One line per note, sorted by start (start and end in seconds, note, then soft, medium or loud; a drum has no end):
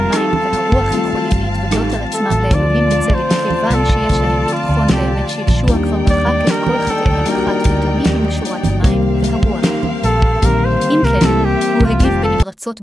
0.00 0.40 D#3 medium
0.00 0.41 F3 medium
0.00 0.40 G3 medium
0.00 0.41 C4 medium
0.00 2.47 C4 medium
0.00 0.45 F4 medium
0.00 0.18 A#4 loud
0.00 2.47 F5 medium
0.00 2.47 A5 medium
0.12 0.33 D#4 medium
0.12 0.34 G4 medium
0.12 0.34 A4 medium
0.12 1.34 A4 medium
0.12 cross-stick medium
0.12 closed hi-hat medium
0.12 muted conga soft
0.33 low conga medium
0.53 muted fingered electric bass stroke soft
0.53 closed hi-hat medium
0.53 high conga soft
0.72 0.89 G1 medium
0.72 kick medium
0.90 1.98 D#3 medium
0.90 1.99 G3 medium
0.90 1.99 A3 medium
0.90 2.00 C4 medium
0.90 2.00 F4 medium
0.90 closed hi-hat medium
0.90 muted conga soft
1.13 muted fingered electric bass stroke soft
1.31 1.72 G1 medium
1.31 kick medium
1.31 closed hi-hat medium
1.71 2.05 A1 medium
1.71 1.92 D#4 medium
1.71 1.92 G4 medium
1.71 1.93 A4 medium
1.71 cross-stick loud
1.71 closed hi-hat medium
1.71 muted conga soft
1.71 high conga medium
1.91 closed hi-hat medium
1.91 muted conga soft
2.12 2.56 A4 medium
2.12 closed hi-hat medium
2.30 2.48 A1 medium
2.30 closed hi-hat soft
2.30 low conga medium
2.50 3.01 D2 medium
2.50 3.58 D3 medium
2.50 3.58 F3 medium
2.50 3.58 A3 medium
2.50 3.59 C4 medium
2.50 2.59 D#4 medium
2.50 5.64 F4 medium
2.50 5.64 D5 medium
2.50 5.64 A5 medium
2.50 kick loud
2.50 closed hi-hat medium
2.50 muted conga soft
2.54 3.16 D5 loud
2.60 3.63 F4 medium
2.70 muted conga soft
2.90 closed hi-hat medium
2.90 high conga medium
3.10 muted fingered electric bass stroke soft
3.10 kick medium
3.10 high conga medium
3.14 3.75 C5 loud
3.30 3.50 C4 medium
3.30 3.51 F4 medium
3.30 3.51 A4 medium
3.30 snare loud
3.30 closed hi-hat loud
3.30 muted conga soft
3.50 muted conga soft
3.50 low conga medium
3.70 4.03 C2 medium
3.70 4.54 A4 medium
3.70 closed hi-hat medium
3.70 high conga medium
3.90 kick medium
4.09 4.43 C2 medium
4.09 5.16 D3 medium
4.09 5.17 F3 medium
4.09 5.17 A3 medium
4.09 5.17 C4 medium
4.09 5.18 F4 medium
4.09 kick medium
4.09 closed hi-hat medium
4.30 muted conga soft
4.48 closed hi-hat medium
4.53 4.91 F4 medium
4.69 4.85 D2 medium
4.88 5.22 C2 medium
4.88 5.09 C4 medium
4.88 5.09 F4 medium
4.88 5.27 G4 medium
4.88 5.10 A4 medium
4.88 snare loud
4.88 closed hi-hat medium
4.88 high conga medium
5.08 muted conga soft
5.29 closed hi-hat medium
5.47 5.68 A#1 medium
5.47 kick medium
5.47 closed hi-hat medium
5.47 low conga medium
5.67 6.01 D#2 loud
5.67 6.74 D#3 medium
5.67 6.75 G3 medium
5.67 6.75 A#3 medium
5.67 6.76 D4 medium
5.67 8.81 D#4 medium
5.67 5.75 F4 medium
5.67 8.81 D5 medium
5.67 8.81 G5 medium
5.67 kick loud
5.67 closed hi-hat medium
5.67 muted conga soft
5.77 6.79 G4 medium
5.87 muted conga soft
6.07 6.40 D#2 medium
6.07 6.52 D5 loud
6.07 kick medium
6.07 closed hi-hat medium
6.07 high conga medium
6.27 high conga medium
6.46 6.67 D4 medium
6.46 6.67 G4 medium
6.46 6.68 A#4 medium
6.46 snare loud
6.46 closed hi-hat medium
6.50 6.91 A#4 loud
6.67 low conga medium
6.86 7.31 A4 medium
6.86 muted fingered electric bass stroke soft
6.86 closed hi-hat medium
6.86 high conga medium
7.06 7.23 D2 medium
7.06 kick medium
7.26 8.33 G3 medium
7.26 8.34 A#3 medium
7.26 8.34 D4 medium
7.26 8.33 D#4 medium
7.26 7.34 F#4 medium
7.26 8.07 A#4 medium
7.26 closed hi-hat medium
7.26 muted conga soft
7.36 8.38 G4 medium
7.46 muted fingered electric bass stroke soft
7.64 7.99 D2 medium
7.64 kick medium
7.64 closed hi-hat medium
8.04 8.38 D#2 medium
8.04 8.25 D4 medium
8.04 8.26 G4 medium
8.04 8.26 A#4 medium
8.04 snare loud
8.04 closed hi-hat medium
8.04 muted conga soft
8.04 high conga medium
8.25 muted conga soft
8.45 closed hi-hat medium
8.63 8.81 G1 medium
8.63 closed hi-hat medium
8.63 low conga medium
8.82 9.34 C2 medium
8.82 9.90 D#3 medium
8.82 9.91 G3 medium
8.82 9.91 A#3 medium
8.82 11.17 A#3 medium
8.82 11.18 C4 medium
8.82 9.92 C4 medium
8.82 9.92 G4 loud
8.82 11.17 F5 medium
8.82 kick loud
8.82 closed hi-hat medium
9.03 muted conga soft
9.22 closed hi-hat medium
9.22 high conga medium
9.43 muted fingered electric bass stroke soft
9.43 kick loud
9.43 high conga medium
9.62 9.83 D#4 medium
9.62 9.84 G4 medium
9.62 9.84 A#4 medium
9.62 snare loud
9.62 closed hi-hat loud
9.62 muted conga soft
9.83 muted conga soft
9.83 low conga medium
10.03 10.36 A#1 medium
10.03 10.47 A4 loud
10.03 closed hi-hat medium
10.03 high conga medium
10.22 kick medium
10.41 10.76 A#1 loud
10.41 10.48 D3 medium
10.41 11.20 G3 medium
10.41 11.21 A#3 medium
10.41 11.22 C4 medium
10.41 11.22 G4 medium
10.41 kick medium
10.41 closed hi-hat medium
10.41 muted conga soft
10.45 11.24 D#3 medium
10.45 10.66 A#4 loud
10.65 11.06 C5 loud
10.81 closed hi-hat medium
11.03 11.19 C2 medium
11.03 11.27 A#4 medium
11.03 snare soft
11.20 11.54 C2 loud
11.20 11.84 E3 medium
11.20 11.85 G3 medium
11.20 11.85 A#3 medium
11.20 11.41 C4 medium
11.20 11.99 C4 medium
11.20 11.85 C4 medium
11.20 11.42 E4 medium
11.20 11.86 G4 medium
11.20 11.99 A#4 medium
11.20 11.42 A#4 medium
11.20 11.99 E5 medium
11.20 snare loud
11.20 closed hi-hat medium
11.20 high conga medium
11.25 11.46 A4 loud
11.45 11.86 G4 medium
11.61 closed hi-hat medium
11.80 11.97 C2 medium
11.80 kick medium
11.80 low conga medium
11.85 12.06 F4 medium
11.99 12.33 F1 loud
11.99 12.43 D#3 medium
11.99 12.43 G3 medium
11.99 12.43 A3 medium
11.99 12.43 C4 medium
11.99 12.43 F5 medium
11.99 12.43 A5 medium
11.99 kick loud
11.99 closed hi-hat medium
11.99 muted conga soft
12.03 12.43 F4 medium
12.03 12.22 G4 medium
12.24 12.43 A4 loud
12.38 high conga medium